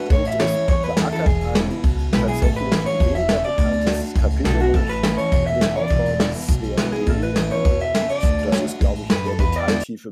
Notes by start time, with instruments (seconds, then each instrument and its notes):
0.10 upright bass A1, steel-string acoustic guitar A2, clean electric guitar C#5, kick, ride
0.25 clean electric guitar E5, ride
0.39 steel-string acoustic guitar E3 A3 C#4 E4, clean electric guitar C#5, snare, ride
0.53 steel-string acoustic guitar C#4 E4, ride
0.67 steel-string acoustic guitar E2, upright bass E2, clean electric guitar C#5, kick, ride
0.83 clean electric guitar B4, ride
0.97 steel-string acoustic guitar E3 A3 C#4 E4, clean electric guitar A4, snare, ride
1.11 steel-string acoustic guitar C#4 E4, clean electric guitar A4, ride
1.26 upright bass E1, steel-string acoustic guitar E2, clean electric guitar G#4, kick, ride
1.41 ride
1.54 steel-string acoustic guitar D3 G#3 B3 E4, snare, ride
1.68 steel-string acoustic guitar B3 E4, ride
1.83 upright bass C#2, steel-string acoustic guitar B2, kick, ride
1.99 ride
2.12 upright bass B1, steel-string acoustic guitar D3 G#3 B3 E4, clean electric guitar B4, snare, ride
2.27 steel-string acoustic guitar B3 E4, clean electric guitar G#4, ride
2.42 upright bass A1, steel-string acoustic guitar A2, clean electric guitar A4, kick, ride
2.56 clean electric guitar B4, ride
2.71 steel-string acoustic guitar E3 A3 C#4 E4, snare, ride
2.85 steel-string acoustic guitar C#4 E4, clean electric guitar C#5, ride
3.00 upright bass E1, steel-string acoustic guitar B2, kick, ride
3.15 clean electric guitar E5, ride
3.28 steel-string acoustic guitar C#3, snare, ride
3.44 clean electric guitar D5, ride
3.56 upright bass D2, steel-string acoustic guitar D3, kick, ride
3.72 ride
3.85 steel-string acoustic guitar D3 A3 D4 F#4, snare, ride
4.00 steel-string acoustic guitar D4 F#4, ride
4.15 upright bass C#2, steel-string acoustic guitar A2, kick, ride
4.30 ride
4.43 upright bass B1, steel-string acoustic guitar D3 A3 D4 F#4, clean electric guitar A4, snare, ride
4.59 steel-string acoustic guitar D4 F#4, clean electric guitar F#4, ride
4.74 upright bass A1, steel-string acoustic guitar A2, clean electric guitar A4, kick, ride
4.89 clean electric guitar B4, ride
5.03 steel-string acoustic guitar E3 A3 C#4 E4, snare, ride
5.17 steel-string acoustic guitar C#4 E4, clean electric guitar C#5, ride
5.32 upright bass E1, steel-string acoustic guitar E2, kick, ride
5.46 clean electric guitar E5, ride
5.61 steel-string acoustic guitar E3 A3 C#4 E4, snare, ride
5.75 steel-string acoustic guitar C#4 E4, clean electric guitar D5, ride
5.90 upright bass E1, steel-string acoustic guitar E2, kick, ride
6.05 ride
6.18 steel-string acoustic guitar D3 G#3 B3 E4, snare, ride
6.34 steel-string acoustic guitar B3 E4, ride
6.48 upright bass B1, steel-string acoustic guitar B2, kick, ride
6.63 ride
6.77 steel-string acoustic guitar D3 G#3 B3 E4, clean electric guitar B4, snare, ride
6.92 steel-string acoustic guitar B3 E4, clean electric guitar G#4, ride
7.06 upright bass A1, steel-string acoustic guitar A2, clean electric guitar A4, kick, ride
7.22 clean electric guitar B4, ride
7.35 steel-string acoustic guitar E3 A3 C#4 E4, snare, ride
7.50 steel-string acoustic guitar C#4 E4, clean electric guitar C#5, ride
7.65 upright bass E2, steel-string acoustic guitar B2, kick, ride
7.80 clean electric guitar E5, ride
7.94 steel-string acoustic guitar C#3, snare, ride
8.09 clean electric guitar D5, ride
8.23 upright bass D2, steel-string acoustic guitar D3, kick, ride
8.38 ride
8.48 steel-string acoustic guitar D3, clean electric guitar C#5
8.52 steel-string acoustic guitar A3 D4 F#4, snare, ride
8.66 steel-string acoustic guitar D4 F#4, ride
8.81 upright bass A1, steel-string acoustic guitar G#2, kick, ride
8.96 ride
9.10 steel-string acoustic guitar F#2, clean electric guitar B4, snare, ride
9.25 clean electric guitar A4, ride
9.39 steel-string acoustic guitar E2, upright bass E2, clean electric guitar B4, kick, ride
9.54 clean electric guitar D5, ride
9.67 steel-string acoustic guitar D3 G#3 B3 E4, snare, ride